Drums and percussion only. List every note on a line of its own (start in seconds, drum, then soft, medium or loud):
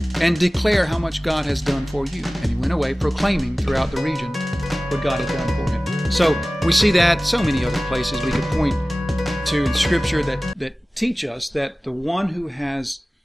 0.04 closed hi-hat medium
0.10 closed hi-hat medium
0.15 snare loud
0.15 clap loud
0.15 closed hi-hat medium
0.36 closed hi-hat medium
0.54 kick medium
0.54 closed hi-hat medium
0.73 kick loud
0.73 snare medium
0.73 clap medium
0.73 closed hi-hat medium
0.83 closed hi-hat medium
0.92 kick loud
0.92 closed hi-hat medium
1.12 closed hi-hat medium
1.30 closed hi-hat medium
1.37 closed hi-hat medium
1.43 closed hi-hat medium
1.49 kick medium
1.49 closed hi-hat medium
1.56 closed hi-hat medium
1.62 closed hi-hat soft
1.67 snare loud
1.67 clap loud
1.67 closed hi-hat medium
1.87 closed hi-hat medium
2.06 closed hi-hat medium
2.13 closed hi-hat medium
2.19 closed hi-hat medium
2.24 snare medium
2.24 clap medium
2.24 closed hi-hat medium
2.35 snare medium
2.44 kick loud
2.44 closed hi-hat medium
2.63 kick loud
2.63 closed hi-hat medium
2.82 closed hi-hat medium
3.01 kick medium
3.01 closed hi-hat medium
3.11 closed hi-hat soft
3.19 snare loud
3.19 clap loud
3.19 closed hi-hat medium
3.39 closed hi-hat medium
3.58 kick medium
3.58 closed hi-hat medium
3.68 cross-stick loud
3.76 kick medium
3.76 snare medium
3.76 clap medium
3.76 open hi-hat medium
3.96 closed hi-hat medium
4.15 closed hi-hat medium
4.34 closed hi-hat medium
4.41 closed hi-hat medium
4.47 closed hi-hat medium
4.53 kick medium
4.53 closed hi-hat medium
4.60 closed hi-hat medium
4.66 closed hi-hat soft
4.71 cross-stick medium
4.71 snare loud
4.71 clap loud
4.71 closed hi-hat medium
4.91 closed hi-hat medium
5.10 closed hi-hat medium
5.16 cross-stick loud
5.16 closed hi-hat medium
5.23 closed hi-hat medium
5.28 snare medium
5.28 clap medium
5.28 closed hi-hat medium
5.39 snare medium
5.48 kick loud
5.48 closed hi-hat medium
5.67 kick loud
5.67 closed hi-hat medium
5.86 closed hi-hat medium
5.92 closed hi-hat medium
5.99 closed hi-hat medium
6.05 kick medium
6.05 closed hi-hat medium
6.11 closed hi-hat medium
6.18 closed hi-hat medium
6.23 cross-stick medium
6.23 snare loud
6.23 clap loud
6.23 closed hi-hat medium
6.43 closed hi-hat medium
6.62 kick loud
6.62 closed hi-hat medium
6.71 cross-stick loud
6.80 kick loud
6.80 snare medium
6.80 clap medium
6.80 closed hi-hat medium
6.91 closed hi-hat medium
7.00 kick loud
7.00 closed hi-hat medium
7.19 closed hi-hat medium
7.38 closed hi-hat medium
7.44 closed hi-hat medium
7.51 closed hi-hat medium
7.57 kick medium
7.57 closed hi-hat medium
7.63 closed hi-hat medium
7.70 closed hi-hat medium
7.75 cross-stick medium
7.75 snare loud
7.75 clap loud
7.75 closed hi-hat medium
7.95 closed hi-hat medium
8.14 closed hi-hat medium
8.20 cross-stick loud
8.20 closed hi-hat medium
8.27 closed hi-hat medium
8.32 snare medium
8.32 clap medium
8.32 closed hi-hat medium
8.42 snare medium
8.52 kick loud
8.52 closed hi-hat medium
8.71 kick loud
8.71 closed hi-hat medium
8.90 closed hi-hat medium
9.09 kick medium
9.09 closed hi-hat medium
9.18 closed hi-hat soft
9.27 snare loud
9.27 clap loud
9.27 closed hi-hat medium
9.47 closed hi-hat medium
9.66 kick loud
9.66 closed hi-hat medium
9.75 cross-stick loud
9.84 kick loud
9.84 snare medium
9.84 clap medium
9.84 open hi-hat medium
10.04 kick loud
10.04 closed hi-hat medium
10.23 closed hi-hat medium
10.42 closed hi-hat medium
10.48 closed hi-hat medium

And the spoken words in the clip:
and declare how much God has done for you. And he went away proclaiming throughout the region what God had done for him. So we see that so many other places we could point to in scripture that, that teach us that the one who has